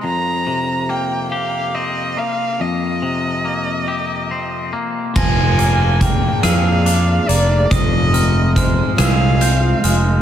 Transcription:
<<
  \new Staff \with { instrumentName = "Glockenspiel" } { \time 6/8 \key c \minor \tempo 4. = 47 r2. | r2. | bes'''4 aes''''8 f'''8 d'''4 | ees'''8 f'''8 f'''4 g'''8 f'''8 | }
  \new Staff \with { instrumentName = "Violin" } { \time 6/8 \key c \minor bes''4 g''8 f''8 ees''8 f''8 | ees''2~ ees''8 r8 | aes''4 g''8 f''4 d''8 | ees''4 c''8 f''4 r8 | }
  \new Staff \with { instrumentName = "Analog synth pad" } { \time 6/8 \key c \minor r2. | r2. | <bes aes' d''>2. | <aes f' ees''>2. | }
  \new Staff \with { instrumentName = "Clean electric guitar" } { \time 6/8 \key c \minor f,8 c8 bes8 g'8 c'8 bes8 | f,8 c8 bes8 g'8 c'8 bes8 | f8 bes8 bes8 aes'8 d'8 bes8 | f,8 c8 aes8 aes'8 c'8 aes8 | }
  \new Staff \with { instrumentName = "Fingered electric bass" } { \clef bass \time 6/8 \key c \minor r2. | r2. | f,,4. f,4 f,,8 | f,,4. c,4 f,,8 | }
  \new DrumStaff \with { instrumentName = "Drums" } \drummode { \time 6/8 r4. r4. | r4. r4. | <cymc bd>8 hh8 <hh bd>8 <hh ss>8 hh8 hh8 | <hh bd>8 hh8 <hh bd>8 <hh ss>8 hh8 hh8 | }
>>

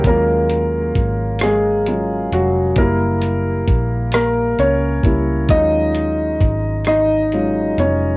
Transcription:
<<
  \new Staff \with { instrumentName = "Grand piano" } { \time 6/8 \key ees \minor \tempo 4. = 44 <bes bes'>4. <aes aes'>4 <ges ges'>8 | bes'4. <bes bes'>8 <des' des''>4 | <ees' ees''>4. <ees' ees''>4 <des' des''>8 | }
  \new Staff \with { instrumentName = "Grand piano" } { \time 6/8 \key ees \minor <ges aes des' f'>8 r4. <ges aes des' f'>8 r8 | <g bes fes'>8 r2 <g bes fes'>8 | <ges aes des' f'>2 <ges aes des' f'>8 r8 | }
  \new Staff \with { instrumentName = "Fingered electric bass" } { \clef bass \time 6/8 \key ees \minor ees,4 aes,,4. f,,8 | ges,,4 bes,,4 des,8 des,8 | ees,4 aes,,4. f,,8 | }
  \new DrumStaff \with { instrumentName = "Drums" } \drummode { \time 6/8 <hh bd>8 hh8 <hh bd>8 <hh ss>8 hh8 hh8 | <hh bd>8 hh8 <hh bd>8 <hh ss>8 hh8 <hh bd>8 | <hh bd>8 hh8 <hh bd>8 <hh ss>8 hh8 hh8 | }
>>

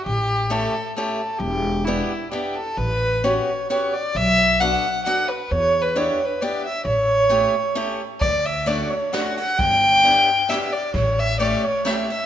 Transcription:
<<
  \new Staff \with { instrumentName = "Violin" } { \time 3/4 \key a \mixolydian \tempo 4 = 132 g'4 a'4 a'4 | g'4 e'4 g'8 a'8 | b'4 cis''4 cis''8 d''8 | e''4 fis''4 fis''8 b'8 |
\tuplet 3/2 { cis''4 b'8 cis''4 b'8 } d''8 e''8 | cis''2~ cis''8 r8 | d''8 e''8 d''8 cis''8 fis''8 fis''8 | g''2 e''8 d''8 |
cis''8 e''8 d''8 cis''8 e''8 e''8 | }
  \new Staff \with { instrumentName = "Steel-string acoustic guitar" } { \time 3/4 \key a \mixolydian r4 <a cis' e' g'>8 r8 <a cis' e' g'>8 r8 | r4 <b d' e' g'>8 r8 <b d' e' g'>8 r8 | r4 <b cis' fis' g'>8 r8 <b cis' fis' g'>8 r8 | r4 <b d' fis' a'>8 r8 <b d' fis' a'>8 r8 |
r4 <b d' e' g'>8 r8 <b d' e' g'>8 r8 | r4 <a cis' e' g'>8 r8 <a cis' e' g'>8 r8 | r4 <a cis' d' fis'>8 r8 <a cis' d' fis'>8 r8 | r4 <b d' e' g'>8 r8 <b d' e' g'>8 r8 |
r4 <a cis' e' g'>8 r8 <a cis' e' g'>8 r8 | }
  \new Staff \with { instrumentName = "Upright bass" } { \clef bass \time 3/4 \key a \mixolydian a,,2 r4 | e,,2 r4 | a,,2 r4 | b,,2 r4 |
e,2 r4 | a,,2 r4 | d,2 r4 | g,,2 r4 |
a,,2 r4 | }
  \new DrumStaff \with { instrumentName = "Drums" } \drummode { \time 3/4 r4 r4 r4 | r4 r4 r4 | r4 r4 r4 | r4 r4 r4 |
r4 r4 r4 | r4 r4 r4 | <bd cymr>4 cymr4 <cymr sn>8 cymr8 | <bd cymr>4 cymr4 <cymr sn>4 |
<bd cymr>4 cymr4 <cymr sn>8 cymr8 | }
>>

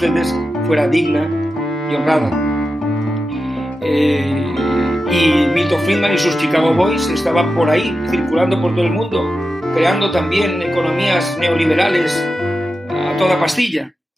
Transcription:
<<
  \new Staff \with { instrumentName = "Clarinet" } { \time 9/8 \key d \dorian \tempo 4. = 80 r1 r8 | r1 r8 | a'4 c''4 d''8. b'8. a'8 a'8 | a'8 g'4 a'8 d'2 r8 |
f'8 g'8 a'4 a'4 c''4 d''8 | b'1 r8 | }
  \new Staff \with { instrumentName = "Felt piano" } { \time 9/8 \key d \dorian c'4 d'8 f'4 e'8 d'4 c'8 | d'4 d'8 d'4 c'8 b'4 d'8 | c'4 d'8 f'4 e'8 d'4 c'8 | d'4 d'8 d'4 c'8 c'4 d'8 |
a'4 f'8 d'4 d'8 f'4 d'8 | f'8 f'4 e'8 f'4 f'8 e'4 | }
  \new Staff \with { instrumentName = "Vibraphone" } { \time 9/8 \key d \dorian f'2 e'2~ e'8 | d'2 c'2~ c'8 | f'2 d'2~ d'8 | c'2 f'2 r8 |
d'1~ d'8 | b1~ b8 | }
  \new Staff \with { instrumentName = "Cello" } { \clef bass \time 9/8 \key d \dorian d,4 a,4 g,4 d4. | d,4 a,4 c,4 g,4. | d,4 f,4 g,4 d4. | d,4 a,4 d,4 a,4. |
f,4 c4 f,8 r8 c4. | g,4 d4 g,8 r8 d4. | }
>>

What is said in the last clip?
gentes fuera digna y honrada. Eh, y Milton Friedman y sus Chicago Boys estaban por ahí, circulando por todo el mundo, creando también economías neoliberales a toda pastilla.